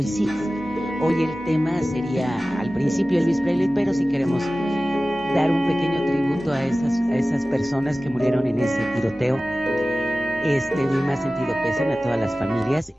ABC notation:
X:1
M:6/8
L:1/8
Q:3/8=57
K:G#m
V:1 name="Cello"
B,6 | A,6 | C6 | A,4- A, z |
C B, D4 | F E D C E F |]
V:2 name="Felt piano"
G,, G, [B,A] [B,A] D, [B,A] | F,, G, [CA] [CA] C, [CA] | ^E,, G, [CG] [CG] ^E, [CG] | F,, A, [CG] [CG] C, [CGd] |
[G,,c]3 [A,,GB]3 | [F,,A]3 [CGc]3 |]
V:3 name="Sub bass" clef=bass
z6 | z6 | z6 | z6 |
G,,,6 | F,,,6 |]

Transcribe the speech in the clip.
y sí, hoy el tema sería al principio Elvis Presley, pero si queremos dar un pequeño tributo a esas a esas personas que murieron en ese tiroteo. Este, mi más sentido pésame a todas las familias